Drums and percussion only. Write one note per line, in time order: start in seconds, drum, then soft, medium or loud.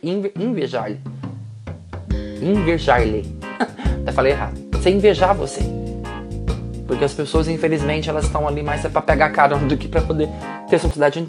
0.36 high tom medium
0.79 mid tom medium
1.06 mid tom medium
1.23 mid tom medium
1.67 floor tom medium
1.93 floor tom medium
2.11 kick loud
2.11 crash medium
2.36 closed hi-hat medium
2.54 closed hi-hat medium
2.81 closed hi-hat soft
2.98 kick loud
2.98 cross-stick loud
2.98 closed hi-hat medium
3.24 closed hi-hat medium
3.42 closed hi-hat medium
3.68 closed hi-hat soft
3.85 kick loud
3.85 closed hi-hat medium
4.11 closed hi-hat medium
4.30 closed hi-hat medium
4.55 closed hi-hat soft
4.73 kick loud
4.73 cross-stick loud
4.73 closed hi-hat medium
4.99 closed hi-hat medium
5.17 open hi-hat medium
5.43 closed hi-hat medium
5.60 kick loud
5.60 closed hi-hat medium
5.86 closed hi-hat medium
6.05 closed hi-hat medium
6.31 closed hi-hat soft
6.48 kick loud
6.48 cross-stick loud
6.48 closed hi-hat medium
6.74 closed hi-hat medium
6.91 closed hi-hat medium
7.18 closed hi-hat soft
7.35 kick loud
7.35 closed hi-hat medium
7.61 closed hi-hat soft
7.79 closed hi-hat medium
8.05 closed hi-hat medium
8.22 kick loud
8.22 cross-stick loud
8.22 closed hi-hat medium
8.48 closed hi-hat soft
8.66 open hi-hat medium
8.92 closed hi-hat medium
9.10 kick loud
9.10 closed hi-hat medium
9.35 closed hi-hat medium
9.54 closed hi-hat medium
9.80 closed hi-hat soft
9.97 kick loud
9.97 cross-stick loud
9.97 closed hi-hat medium
10.23 closed hi-hat soft
10.41 closed hi-hat medium
10.68 closed hi-hat soft
10.85 kick loud
10.85 closed hi-hat medium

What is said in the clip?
Inve, invejar-lhe. Invejar-lhe. Até falei errado. Sem invejar você. Porque as pessoas, infelizmente, elas estão ali mais é para pegar carona do que para poder ter felicidade.